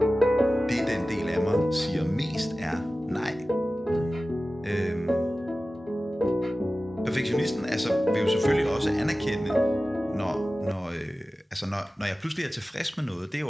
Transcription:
Already playing: C#2 G#2 G#4
0.01 G#3 A4
0.21 B4
0.38 B3 C#5
0.78 E4
1.17 G#3
1.36 A4
1.53 D#2 B4
1.95 D#3
2.34 A3
2.72 B3
3.11 F#4
3.49 A3 B4
3.87 E2 G#4
4.29 B2
4.70 G#3
5.08 B3 C#5
5.48 E4
5.86 G#3
6.21 B1 B4
6.60 F#2
6.97 A3
7.33 B3 A4
7.71 D#4
7.90 C#5
8.07 A3 B4
8.27 A4
8.43 C#2 G#4
8.82 G#2
9.21 G#3
9.50 D#5
9.55 B3 C#5
9.94 E4
10.34 G#3
10.67 C#5

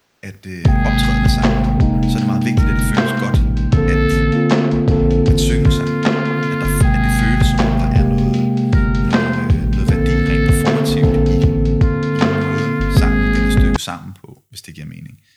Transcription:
0.64 G#1 C3 G#3 A#3 G#4, kick, closed hi-hat
0.68 G5
1.03 closed hi-hat
1.24 C3 G#3 A#3, kick, closed hi-hat
1.29 G5
1.42 snare, clap, closed hi-hat
1.64 closed hi-hat
1.78 F1 C3 G#3 A#3, kick, closed hi-hat
1.83 D#4
2.03 closed hi-hat
2.18 closed hi-hat
2.41 closed hi-hat
2.57 G1 A#4, kick, closed hi-hat
2.79 closed hi-hat
2.95 C5, snare, clap, closed hi-hat
3.17 closed hi-hat
3.34 A1, kick, closed hi-hat
3.57 closed hi-hat
3.72 A#1 D3 A#3 C4 A4, kick, closed hi-hat
3.77 A4
4.10 A1, closed hi-hat
4.31 D3 A#3 C4, closed hi-hat
4.36 F4
4.50 snare, clap, closed hi-hat
4.71 A#1, closed hi-hat
4.87 A#1 D3 A#3 C4, kick, snare, closed hi-hat
4.91 A4
5.11 closed hi-hat
5.26 A1, kick, closed hi-hat
5.49 closed hi-hat
5.65 F4, kick, closed hi-hat
5.87 closed hi-hat
6.03 snare, clap, closed hi-hat
6.25 closed hi-hat
6.43 closed hi-hat
6.64 G1, closed hi-hat
6.80 G#1 C3 G#3 A#3 G#4, kick, closed hi-hat
6.85 G5
7.19 closed hi-hat
7.39 C3 G#3 A#3, kick, closed hi-hat
7.43 G5
7.58 snare, clap, closed hi-hat
7.80 closed hi-hat
7.95 F1 C3 G#3 A#3, kick, closed hi-hat
8.00 G4
8.18 closed hi-hat
8.34 closed hi-hat
8.57 closed hi-hat
8.73 G1 A#4, kick, closed hi-hat
8.95 closed hi-hat
9.11 C5, snare, clap, closed hi-hat
9.33 closed hi-hat
9.50 A1, kick, closed hi-hat
9.73 closed hi-hat
9.86 A#1 D3 A#3 C4 A4, kick, closed hi-hat
9.90 A4
10.11 closed hi-hat
10.27 A1, closed hi-hat
10.46 D3 A#3 C4, kick, closed hi-hat
10.50 A4
10.65 snare, clap, closed hi-hat
10.88 A#1, closed hi-hat
11.00 D3 A#3 C4, kick
11.04 A#1 A4, snare, closed hi-hat
11.26 closed hi-hat
11.42 A1, kick, closed hi-hat
11.65 closed hi-hat
11.81 F4, kick, closed hi-hat
12.03 closed hi-hat
12.19 snare, clap, closed hi-hat
12.41 closed hi-hat
12.58 closed hi-hat
12.80 G1, closed hi-hat
12.95 G#1 G#3 A#3 C4 G#4, kick, closed hi-hat
12.99 G#4
13.35 closed hi-hat
13.55 G#3 A#3 C4, kick, closed hi-hat
13.59 G#4

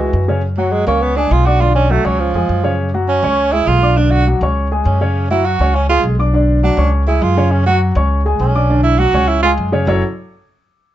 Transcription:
Already playing: G#3 B4
0.00 E3 E4 F#4
0.13 F#2
0.28 C#3 C#4 C#5
0.57 F#3 F#4 F#5
0.72 G#3
0.87 C#2 A#3 C#4 C#5 C#6
1.02 B3
1.16 G#3 D4 G#4 G#5
1.31 B1 F4
1.46 D4 F#4 D5 D6
1.61 D3 D4 F4 D5
1.76 C#4
1.90 F#3 A3 F#4 F#5
2.05 C#2 F#3 C#4 C#5 C#6
2.20 F3
2.34 F2 G#3 G#4 G#5
2.49 F#2
2.64 C#3 C#4 C#5
2.94 F#3 F#4 F#5
3.08 C#4
3.23 C#2 C#4 C#5 C#6
3.52 G#3 E4 G#4 G#5
3.67 B1 F4
3.82 D4 D5 D6
3.97 D3 D4 D5
4.11 F#4
4.27 F#3 F#4 F#5
4.41 C#2 C#4 C#5 C#6
4.71 G#3 G#4 G#5
4.85 F#2 C#4
5.01 C#3 C#4 C#5
5.31 F#3 E4 F#4 F#5
5.45 F#4
5.59 C#2 C#4 C#5 C#6
5.75 C#4
5.90 G#3 F4 G#4 G#5
6.04 B1
6.19 D4 D5 D6
6.33 D3 D4 D5
6.63 F#3 D4 F#4 F#5
6.77 C#2 C#4 C#5 C#6
7.08 G#3 E4 G#4 G#5
7.22 F#2 F4
7.37 C#3 C#4 C#5
7.51 C#4
7.66 F#3 F#4 F#5
7.95 C#2 C#4 C#5 C#6
8.25 G#3 G#4 G#5
8.40 B1 C#4
8.55 D4 D5 D6
8.70 D3 D4 D5
8.83 E4
8.99 F#3 F#4 F#5
9.13 C#2 C#4 C#5 C#6
9.28 E4
9.43 G#3 F4 G#4 G#5
9.58 F#2
9.72 C#3 C#4 C#5
9.87 F#1 F#3 C#4 E4 F#4 A4 C#5

